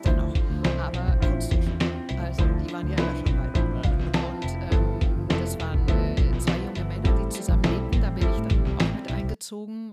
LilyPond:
<<
  \new Staff \with { instrumentName = "Upright piano" } { \time 4/4 \key d \dorian \tempo 4 = 103 << { r1 | r2 r8 f''8 a''4 | r1 | r1 | } \\ { <f d' e' c''>8 r8 <f d' e' c''>8 r8 <d' e' f' c''>4. r8 | <f d' e' c''>8 r8 <f d' e' b'>8 r8 <f d' e' c''>4. r8 | <f b e' a'>8 r8 <f b e' a'>8 r8 <f b e' a'>4. r8 | <g c' e' a'>8 r8 <g c' e' a'>8 r8 <g c' e' a'>4. r8 | } >> }
  \new Staff \with { instrumentName = "Clean electric guitar" } { \time 4/4 \key d \dorian d8 f8 e'8 c'8 e'4 c'8 e'8 | d8 f8 e'8 c'8 e'8 f8 c'8 e'8 | g,8 f8 e'8 b8 e'8 f8 b8 e'8 | a,8 g8 e'8 c'8 e'8 g8 c'8 e'8 | }
  \new Staff \with { instrumentName = "Fingered electric bass" } { \clef bass \time 4/4 \key d \dorian d,8 r16 d,16 c,8 b,,8 a,,8 e,4 c,8 | d,8 r16 d,16 c,8 b,,8 a,,8 c,4 f,,8 | g,,8 r16 g,,16 f,,8 e,,8 d,8 b,,4 g,,8 | a,,8 r16 a,,16 b,,8 a,,8 r16 a,16 a,,16 c,16 a,,16 r16 b,,16 c,16 | }
  \new DrumStaff \with { instrumentName = "Drums" } \drummode { \time 4/4 <hh bd>8 <hh bd>8 <hh sn>8 hh16 bd16 <hh bd>8 <hh bd>16 sn16 <hh sn>8 hh8 | <hh bd>8 hh8 <hh sn>8 <hh bd>8 <hh bd>8 <hh bd>16 sn16 <hh sn>8 hh8 | <hh bd>8 <hh bd>8 <hh sn>8 hh16 bd16 <hh bd>8 <hh bd>16 sn16 <hh sn>8 hh8 | <hh bd>8 hh16 bd16 <hh sn>8 <hh bd>8 <hh bd>8 <hh bd>16 sn16 <hh sn>8 hh8 | }
>>